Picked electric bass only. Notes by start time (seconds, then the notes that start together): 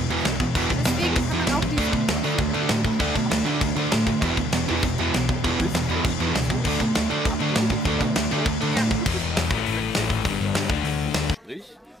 0.10 E2
0.26 B1
0.55 E1
0.71 D2
0.88 E1
1.03 E2
1.16 E1
1.32 E2
1.47 B1
1.78 D2
1.93 B2
2.09 D2
2.25 D3
2.40 D2
2.56 D3
2.70 A2
3.00 D2
3.16 B2
3.31 D2
3.45 D3
3.62 D2
3.76 D3
3.94 A2
4.22 E1
4.38 D2
4.53 E1
4.70 E2
4.84 E1
4.99 E2
5.14 B1
5.45 E1
5.60 D2
5.74 E1
5.89 E2
6.05 E1
6.20 E2
6.35 C#2
6.66 D2
6.80 B2
6.97 D2
7.12 D3
7.26 D2
7.41 D3
7.56 A2
7.85 D2
8.01 B2
8.17 D2
8.33 D3
8.46 D2
8.63 D3
8.76 A2
9.07 E1
9.23 E1
9.38 E2
9.51 A1
9.69 A1
9.98 A1
10.10 G#1
10.25 G1
10.41 G1
10.55 G2
10.70 D2
10.84 D2
11.15 D2
11.30 D2